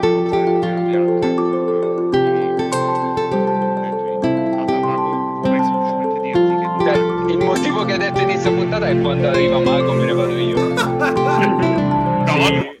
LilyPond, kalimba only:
<<
  \new Staff \with { instrumentName = "Kalimba" } { \time 7/8 \key c \mixolydian \tempo 4 = 100 << { f''8 d''16 f''16 g''16 f''16 c''16 a'16 g'16 f'16 c''16 a'16 g'16 f'16~ | f'16 f''16 g''8 c'''16 a''8. c''16 a''16 c''16 d''8 c''16~ | c''16 f''16 g''8 c'''16 a''8. c''8 c''16 d''8 c''16~ | c''16 a''16 c'''8 f'''16 d'''8. f''8 f''16 g''8 f''16~ |
f''8 r16 f''16 d''16 c''16 d''16 f'16 g'16 a'16 g'16 f'16 g'16 f'16~ | f'16 f''16 g''8 c'''16 a''8. r8 c''16 d''8 c''16 | } \\ { f'8 r16 f'8 r16 f'8 r16 d'''8 r16 d''8 | c'8 r16 c'8 r16 c'8 r4 a'8 | c'8 r16 c'8 r16 c'8 r16 a''8 r16 a'8 | f'8 r16 f'8 r16 f'8 r16 d'''8 r16 d''8 |
f'8 r16 f'8 r16 f'8 r16 d'''8 r16 d''8 | c'8 r16 c'8 r16 c'8 r16 a''8 r16 a'8 | } >> }
  \new Staff \with { instrumentName = "Kalimba" } { \clef bass \time 7/8 \key c \mixolydian f4 f8 r8 c'4. | c4 c8 r8 g4. | c4 c8 r8 g4. | f4 f8 r8 c'4. |
f4 f8 r8 c'4. | c4 c8 r8 g4. | }
>>